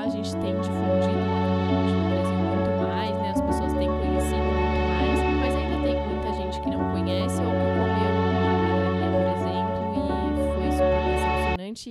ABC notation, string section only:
X:1
M:3/4
L:1/16
Q:1/4=109
K:F#m
V:1 name="String section"
[FA]12- | [FA]8- [FA]3 z | [FA]12- | [FA]8- [FA]3 z |
[FA]12- | [FA]8- [FA]3 z | [FA]12 |]